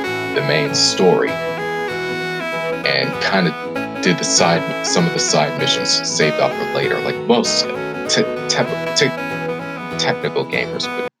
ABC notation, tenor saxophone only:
X:1
M:4/4
L:1/8
Q:"Swing" 1/4=195
K:E
V:1 name="Tenor saxophone"
F2 E2 C3 z | E2 G2 F3 E- | E C B, C B,3 z | C C E2 F E2 G |
F F E2 C3 z | D2 G2 F2 z2 | D B, C C D2 B,2 | E E2 C2 B, C B,- |
B,3 z3 B,2 |]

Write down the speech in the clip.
the main story, and kind of did the side some of the side missions saved up for later, like most t- te- te- technical gamers would,